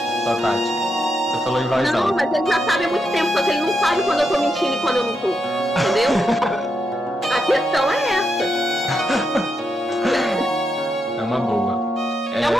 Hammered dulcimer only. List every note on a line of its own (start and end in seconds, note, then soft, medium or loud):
0.00 0.13 B2 medium
0.08 0.36 A#2 medium
0.37 0.58 A#2 loud
0.53 0.73 B2 medium
0.67 0.96 D#3 medium
0.82 1.02 F#3 loud
0.97 1.32 D#3 medium
1.27 1.91 B2 medium
1.57 2.22 A#3 medium
1.86 2.06 A#2 medium
2.01 2.21 D#3 medium
2.16 2.45 B2 medium
2.31 2.51 F#3 medium
2.46 2.66 B2 loud
2.60 3.33 C#3 medium
2.75 3.03 F3 medium
2.90 4.38 G#3 loud
3.05 3.40 F3 medium
3.34 3.70 C#3 medium
3.64 3.93 B2 medium
3.94 4.14 B2 medium
4.09 4.83 C#3 medium
4.24 4.53 F3 medium
4.39 5.87 G#3 loud
4.54 4.88 F3 medium
4.84 5.18 C#3 medium
5.14 5.42 B2 medium
5.44 5.63 B2 loud
5.58 6.31 C#3 medium
5.73 6.02 F3 medium
5.88 7.26 G#3 loud
6.03 6.37 F3 medium
6.33 6.67 C#3 medium
6.62 6.91 B2 medium
6.92 7.11 B2 loud
7.06 7.26 C#3 medium
7.21 7.49 D#3 medium
7.36 7.56 F#3 medium
7.51 7.85 D#3 medium
7.80 8.15 C#3 medium
8.10 8.39 A#2 medium
8.40 8.60 A#2 loud
8.54 8.75 C#3 medium
8.69 8.98 D#3 medium
8.84 9.04 F#3 loud
8.99 9.34 D#3 medium
9.29 9.64 C#3 medium
9.59 9.87 A#2 medium
9.88 10.08 A#2 loud
10.03 10.23 C#3 medium
10.18 10.47 D#3 medium
10.33 10.53 F#3 loud
10.48 10.82 D#3 medium
10.77 11.12 C#3 medium
11.07 11.21 A#2 medium
11.22 11.66 A#2 medium
11.37 11.51 F#3 medium
11.52 11.80 F#3 medium
11.67 12.01 A#2 medium
11.82 12.01 F#3 medium